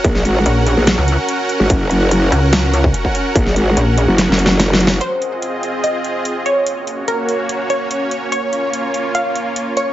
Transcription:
<<
  \new Staff \with { instrumentName = "Synth pluck" } { \time 4/4 \key ges \lydian \tempo 4 = 145 r1 | r1 | r1 | c''2 ees''4. des''8~ |
des''4 bes'4. des''4. | des''2 f''4. des''8 | }
  \new Staff \with { instrumentName = "Supersaw synth" } { \time 4/4 \key ges \lydian << { <ges' ges''>1~ | <ges' ges''>1~ | <ges' ges''>1 | <f' ees''>1 |
<des' des''>1~ | <des' des''>1 | } \\ { <des' bes'>1~ | <des' bes'>1~ | <des' bes'>1 | <c' aes'>1 |
<bes ges'>1 | <bes f'>1 | } >> }
  \new Staff \with { instrumentName = "Wobble bass" } { \clef bass \time 4/4 \key ges \lydian r4 bes,,8. r8 des,8 r4 r16 | r4. des,4. r4 | r4 bes,,8. r2 r16 | r1 |
r1 | r1 | }
  \new Staff \with { instrumentName = "Wobble bass" } { \clef bass \time 4/4 \key ges \lydian bes,,8 aes,,8 r8. bes,,8 r4. aes,,16 | ges,,4. r2 r8 | bes,,8 aes,,8 r8. ges,,8 ges,,4.~ ges,,16 | r1 |
r1 | r1 | }
  \new DrumStaff \with { instrumentName = "Drums" } \drummode { \time 4/4 <hh bd>16 sn16 hh8 hh8 hh8 <hh sn>8 hh8 hh8 hh8 | <hh bd>8 hh8 hh8 hh8 <hh sn>8 hh16 bd16 hh16 bd16 hh8 | <hh bd>16 sn16 hh8 hh8 hh8 \tuplet 3/2 { <hh sn>16 r16 sn16 hh16 sn16 r16 <hh sn>16 r16 sn16 hh16 sn16 r16 } | hh8 hh8 hh8 hh8 hh8 hh8 hh8 hh8 |
hh8 hh8 hh8 hh8 hh8 hh8 hh8 hh8 | hh8 hh8 hh8 hh8 hh8 hh8 hh8 hh8 | }
>>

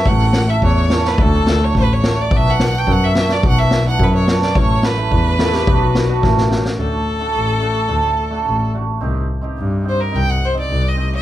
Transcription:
<<
  \new Staff \with { instrumentName = "Violin" } { \time 2/4 \tempo 4 = 107 fis''8. e''16 cis''8. b'16 | a'8. cis''16 b'16 cis''8 d''16 | e''16 fis''8 g''16 fis''16 e''8 d''16 | fis''16 e''8 fis''16 b'16 cis''8 d''16 |
cis''8 b'4.~ | b'4 r4 | a'2~ | a'4. r8 |
r4. c''16 bes'16 | g''16 fis''16 c''16 d''8 ees''8 fis''16 | }
  \new Staff \with { instrumentName = "Clarinet" } { \time 2/4 r2 | r2 | r2 | r2 |
r4. a'16 g'16~ | g'16 fis'4.~ fis'16 | r2 | r2 |
r2 | r2 | }
  \new Staff \with { instrumentName = "Hammered dulcimer" } { \time 2/4 <a cis' e'>8 r16 <a cis' e'>16 r8 <a cis' e'>16 r16 | <a d' fis'>8 r16 <a d' fis'>16 r8 <a d' fis'>16 r16 | <b d' fis'>8 r16 <b d' fis'>16 r8 <b d' fis'>16 r16 | <b d' fis'>8 r16 <b d' e'>16 r8 <b d' fis'>16 r16 |
<a cis' e'>8 r16 <a cis' e'>16 r8 <a cis' e'>16 r16 | <b d' fis'>8 r16 <b d' fis'>16 <a cis' e'>8 <a cis' g'>16 r16 | <a d' fis'>8 r16 <a d' fis'>16 r8 <a d' fis'>16 r16 | <a d' a'>8 r16 <a d' fis'>16 r8 <a d' fis'>16 r16 |
<c' ees' g'>8 r16 <c' ees' g'>16 r8 <c' ees' g'>16 r16 | <c' ees' g'>8 r16 <c' ees' g'>16 r8 <c' ees' g'>16 r16 | }
  \new Staff \with { instrumentName = "Double bass" } { \clef bass \time 2/4 a,,4 e,8 r8 | d,4 a,,8 r8 | b,,4 fis,8 r8 | b,,4 fis,8 r8 |
a,,4 e,8 r8 | b,,4 a,,8 r8 | d,8 r8 a,,4 | d,8 r8 a,,4 |
c,8 r8 g,4 | c,8 r8 c,4 | }
  \new DrumStaff \with { instrumentName = "Drums" } \drummode { \time 2/4 bd16 sn16 sn8 bd8 sn16 sn16 | bd8 sn8 <bd sn>8 sn8 | bd16 sn16 sn8 bd8 sn16 sn16 | bd16 sn16 sn8 bd8 sn16 sn16 |
bd8 sn8 bd8 sn16 sn16 | bd8 sn8 <bd sn>16 sn16 sn16 sn16 | r4 r4 | r4 r4 |
r4 r4 | r4 r4 | }
>>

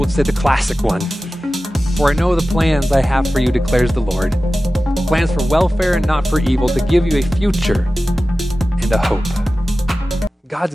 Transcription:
<<
  \new Staff \with { instrumentName = "Synth arpeggio sound" } { \clef bass \time 4/4 \key f \phrygian \tempo 4 = 140 f16 f16 aes16 f16 f16 aes16 f16 aes16 f16 f16 aes16 f16 f16 des'16 ges16 aes16 | f16 f16 aes16 f16 f16 aes16 f16 aes16 f16 f16 aes16 f16 f16 des'16 ges16 aes16 | f16 f16 aes16 f16 f16 aes16 f16 aes16 f16 f16 aes16 f16 f16 des'16 ges16 aes16 | f16 f16 aes16 f16 f16 aes16 f16 aes16 f16 f16 aes16 f16 f16 des'16 ges16 aes16 |
f16 f16 aes16 f16 f16 aes16 f16 aes16 f16 f16 f'16 f16 ges16 f16 f'16 f16 | f16 f16 aes16 f16 f16 aes16 f16 aes16 f16 f16 aes16 f16 f16 des'16 ges16 aes16 | }
  \new Staff \with { instrumentName = "Sub bass" } { \clef bass \time 4/4 \key f \phrygian r8 f,,16 f,,16 r8 f,,16 f,,16 r2 | r8 f,,16 f,,16 r8 f,,16 f,,16 r8 f,,16 f,,16 r8 f,,16 f,,16 | r8 f,,16 f,,16 r8 f,,16 f,,16 r8 f,,16 f,,16 r8 f,,16 f,,16 | r8 f,,16 f,,16 r8 f,,16 f,,16 r8 f,,16 f,,16 r8 f,,16 f,,16 |
r8 f,,16 f,,16 r8 f,,16 f,,16 r8 f,,16 f,,16 r8 f,,16 f,,16 | r8 f,,16 f,,16 r8 f,,16 f,,16 r8 f,,16 f,,16 r8 f,,16 f,,16 | }
  \new DrumStaff \with { instrumentName = "Drums" } \drummode { \time 4/4 <hh bd>8 hho16 hh16 <hh bd>8 hho16 hh16 hh16 hho16 hho16 hh16 hh8 hho16 hh16 | <cymc hh bd>8 hho16 hh16 <hh bd>8 hho16 hh16 <hh bd>8 hho16 hh16 <hh bd>8 hho16 hh16 | <hh bd>8 hho16 hh16 <hh bd>8 hho16 hh16 <hh bd>8 hho16 hh16 <hh bd>8 hho16 hh16 | <hh bd>8 hho16 hh16 <hh bd>8 hho16 hh16 <hh bd>8 hho16 hh16 <hh bd>8 hho16 hh16 |
<hh bd>8 hho16 hh16 <hh bd>8 hho16 hh16 <hh bd>8 hho16 hh16 <hh bd>8 hho16 hh16 | <hh bd>8 hho16 hh16 <hc hh bd>8 hho16 hh16 <hh bd>8 hho16 hh16 <hc hh bd>8 hho16 hh16 | }
>>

